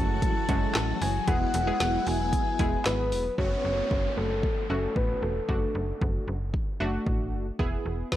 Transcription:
Already playing: F#1 E3 F#3 G#3 A3 C#4 F#4 A5
0.22 kick, closed hi-hat
0.49 F#1 G#3 A3 C#4 F#4, kick, closed hi-hat
0.75 A1, snare, clap, closed hi-hat
1.01 F#1 G#5, open hi-hat
1.27 E1 G#3 B3 E4 G#4 F#5, kick, closed hi-hat
1.54 E1, closed hi-hat
1.67 G#3 B3 E4 G#4
1.80 E1, snare, closed hi-hat
2.06 E1 G#5, open hi-hat
2.33 kick, closed hi-hat
2.59 E1 G#3 B3 E4 G#4, kick, closed hi-hat
2.86 G#1 B4, snare, clap, closed hi-hat
3.12 E1, open hi-hat
3.38 F#1 A3 C#4 F#4 C#5, kick, downlifter
3.64 F#1
3.91 F#1, kick
4.17 F#1 A4
4.43 kick
4.70 F#1 A3 C#4 F#4 A4
4.96 A1 B4, kick
5.22 E1 A4
5.49 F#1 A3 D4 F#4, kick
5.75 F#1
6.01 F#1, kick
6.28 F#1
6.54 kick
6.80 F#1 A3 D4 F#4
7.06 A1, kick
7.33 F#1
7.59 E1 B3 E4 G#4, kick
7.86 E1
8.12 E1 B4, kick, snare

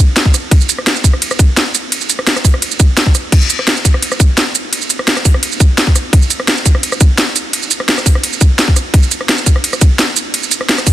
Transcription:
0.16 snare, closed hi-hat, ride
0.25 kick
0.34 cross-stick, closed hi-hat, ride, shaker
0.51 kick, closed hi-hat, ride
0.61 shaker
0.69 closed hi-hat, ride, shaker
0.78 cross-stick
0.87 snare, closed hi-hat, ride
0.96 shaker
1.04 kick, closed hi-hat, ride, shaker
1.13 cross-stick
1.22 closed hi-hat, ride
1.31 cross-stick, shaker
1.39 kick, closed hi-hat, ride, shaker
1.57 snare, closed hi-hat, ride
1.75 closed hi-hat, ride, shaker
1.92 closed hi-hat, ride
2.01 shaker
2.10 closed hi-hat, ride, shaker
2.19 cross-stick
2.27 snare, closed hi-hat, ride
2.36 cross-stick, shaker
2.45 kick, open hi-hat, ride, shaker
2.54 cross-stick
2.62 closed hi-hat, ride
2.71 shaker
2.80 kick, closed hi-hat, ride, shaker
2.97 snare, closed hi-hat, ride
3.06 kick
3.15 cross-stick, closed hi-hat, ride, shaker
3.32 kick, closed hi-hat, crash, ride
3.42 shaker
3.50 closed hi-hat, ride, shaker
3.59 cross-stick
3.67 snare, closed hi-hat, ride
3.77 shaker
3.85 kick, closed hi-hat, ride, shaker
3.94 cross-stick
4.02 closed hi-hat, ride
4.12 cross-stick, shaker
4.20 kick, closed hi-hat, ride, shaker
4.38 snare, closed hi-hat, ride
4.55 closed hi-hat, ride, shaker
4.73 closed hi-hat, ride
4.82 shaker
4.90 closed hi-hat, ride, shaker
4.99 cross-stick
5.08 snare, closed hi-hat, ride
5.17 cross-stick, shaker
5.25 kick, open hi-hat, ride, shaker
5.34 cross-stick
5.43 closed hi-hat, ride
5.52 shaker
5.60 kick, closed hi-hat, ride, shaker
5.78 snare, closed hi-hat, ride
5.87 kick
5.96 cross-stick, closed hi-hat, ride, shaker
6.13 kick, closed hi-hat, ride
6.22 shaker
6.30 closed hi-hat, ride, shaker
6.40 cross-stick
6.48 snare, closed hi-hat, ride
6.57 shaker
6.66 kick, closed hi-hat, ride, shaker
6.75 cross-stick
6.83 closed hi-hat, ride
6.92 cross-stick, shaker
7.01 kick, closed hi-hat, ride, shaker
7.18 snare, closed hi-hat, ride
7.36 closed hi-hat, ride, shaker
7.53 closed hi-hat, ride
7.63 shaker
7.71 closed hi-hat, ride, shaker
7.80 cross-stick
7.89 snare, closed hi-hat, ride
7.98 cross-stick, shaker
8.06 kick, open hi-hat, ride, shaker
8.15 cross-stick
8.24 closed hi-hat, ride
8.33 shaker
8.41 kick, closed hi-hat, ride, shaker
8.59 snare, closed hi-hat, ride
8.68 kick
8.76 cross-stick, closed hi-hat, ride, shaker
8.94 kick, closed hi-hat, ride
9.03 shaker
9.11 closed hi-hat, ride, shaker
9.21 cross-stick
9.29 snare, closed hi-hat, ride
9.38 shaker
9.46 kick, closed hi-hat, ride, shaker
9.56 cross-stick
9.64 closed hi-hat, ride
9.73 cross-stick, shaker
9.81 kick, closed hi-hat, ride, shaker
9.99 snare, closed hi-hat, ride
10.16 closed hi-hat, ride, shaker
10.34 closed hi-hat, ride
10.43 shaker
10.51 closed hi-hat, ride, shaker
10.61 cross-stick
10.69 snare, closed hi-hat, ride
10.78 cross-stick, shaker
10.87 kick, open hi-hat, ride, shaker

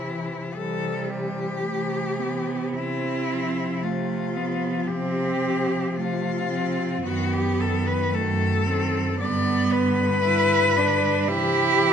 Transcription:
Already playing: C3 E4
0.01 E3
0.54 C3 E3 G3 A4
1.09 E3 G4
1.63 C3 A3
2.19 E3 B3
2.74 C3 C4 E4
3.30 F3
3.82 C3 A3 F4
4.36 F3 B3
4.87 C3 C4 G4
5.42 F3
5.96 C3 A3 F4
6.50 F3 C4
7.04 F#2 D#3 B3 F#4
7.33 G4
7.58 D#3 A4
7.87 B4
8.12 F#2 A3 A4
8.64 D#3 C4
9.18 G2 D3 B3 D5
9.70 D3 B4
10.23 G2 E4
10.76 D3 D4
11.27 C3 E3 E4 G4
11.80 E3

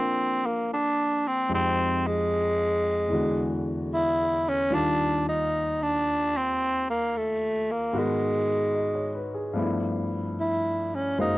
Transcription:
Already playing: A#2 F3 A#3 C4 D4 F4 A4 A#4
0.46 A#3
0.73 D4
1.27 C4
1.49 F2 F3 G#3 D#4 G4
1.55 C4
2.07 G#3
3.08 E2 E3 G#3
3.12 D3 F#4
3.93 E4
4.48 C#4
4.70 D#2 D#3 G3 F4 D5
4.74 D4
5.28 D#4
5.82 D4
6.37 C4
6.90 A#3
7.17 A3
7.71 A#3
7.93 G#2 D#3 B3 F#4 A#4
7.99 G#3
8.75 D#5
8.95 C#5
9.14 B4
9.34 G#4
9.53 G2 F3 A3 B3
9.58 E4
10.40 E4
10.95 C#4
11.18 F#2 F#3 G#3 A#3 D#4 C5 F5

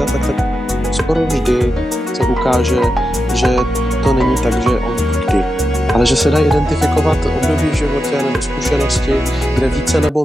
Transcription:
Already playing: D#3 G#3 B3 F#4 G#4 B4 D#5 G#5
0.07 B1 B3 B4, shaker
0.23 D#4 D#6, shaker
0.38 B3 B4 F#5, kick, shaker
0.53 B4 B5
0.69 F#1 F#4 B4, shaker
0.84 B4 G#5, shaker
0.99 B3 B4, kick, cross-stick, shaker
1.15 F#5 B5
1.30 G#4 B4, shaker
1.45 B3 D#6, shaker
1.60 D#2 F#3 A#3 C#4 A#4 C#5, kick, shaker
1.76 D#4 C#5
1.91 A#3 A#5, shaker
2.06 F#4 F#5, shaker
2.20 A#3 A#4 A#5, kick, shaker
2.36 A#4 A#5 B5
2.52 D#2 A#3 A#4, shaker
2.67 C#4 C#6, shaker
2.78 B5
2.82 D#1 A#3 A#4 A#5, kick, shaker
2.96 A#4 G#5 A#5
3.14 A#1 A#3 A#4, shaker
3.29 F#4 F#5, shaker
3.43 A#3 A#4 F#5, kick, cross-stick, shaker
3.58 A#4 A#5 C#6
3.75 A#3 A#4, shaker
3.90 C#5 C#6, shaker
4.05 A#3 A#4 A#5, kick, shaker
4.20 D#4 C#5 B5
4.36 A#3 A#5, shaker
4.51 F#4 F#5, shaker
4.66 A#3 A#4 C#6, kick, shaker
4.81 A#4 A#5
4.96 D#2 A#3 A#4, shaker
5.12 C#4 C#6, shaker
5.27 A#3 A#4 F#5, kick, shaker
5.43 A#4 A#5
5.58 C#2 A#3 A#4, shaker
5.73 F#4 F#5, shaker
5.89 A#3 A#4 F#5, kick, cross-stick, shaker
6.04 A#4 A#5
6.20 E2 A#3 A#4, shaker
6.35 C#5 C#6, shaker
6.50 E3 B3 F#4 G#4 B4 G#5, kick, shaker
6.65 E4 D#5
6.80 B3 F#5 B5, shaker
6.97 G#4 G#5, shaker
7.12 B3 B4, kick, shaker
7.27 B4 B5
7.42 E2 B3 B4 E5, shaker
7.57 D#4 D#6, shaker
7.73 B3 B4, kick, shaker
7.88 B4 B5
8.03 B3 B4, shaker
8.19 G#4 G#5, shaker
8.34 B3 B4, kick, cross-stick, shaker
8.50 B4 B5
8.64 B1 B3 B4, shaker
8.80 D#5 D#6, shaker
8.95 B3 B4, kick, shaker
9.11 E4 D#5
9.26 B3 B5, shaker
9.41 G#4 G#5, shaker
9.56 B3 B4, kick, shaker
9.72 B4 B5
9.87 E2 B3 B4, shaker
10.03 D#4 D#6, shaker

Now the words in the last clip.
a tak, tak skoro vždy se ukáže, že to není tak, že on nikdy. Ale že se dá identifikovat období v životě nebo zkušenosti, kde více nebo